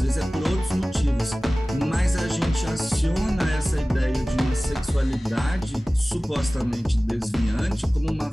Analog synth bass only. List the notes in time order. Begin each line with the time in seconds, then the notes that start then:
0.21 F#2
0.33 F#2
0.46 F#1
0.70 F#2
0.83 F#2
0.95 A1
1.20 A2
1.32 A2
1.44 A1
1.69 A2
1.81 A2
1.93 A1
2.18 A2
2.30 A2
2.43 A1
2.67 A2
2.79 A2
2.92 D2
3.16 D1
3.29 D1
3.41 D2
3.66 D1
3.78 D1
3.90 D2
4.15 D1
4.27 D1
4.39 D2
4.64 D1
4.76 D1
4.88 A1
5.13 A2
5.25 A2
5.38 A1
5.62 A2
5.74 A2
5.87 A1
6.11 A2
6.24 A2
6.36 A1
6.60 A2
6.73 A2
6.85 A1
7.10 A2
7.22 A2
7.34 A1
7.59 A2
7.71 A2
7.83 A1
8.08 A2
8.20 A2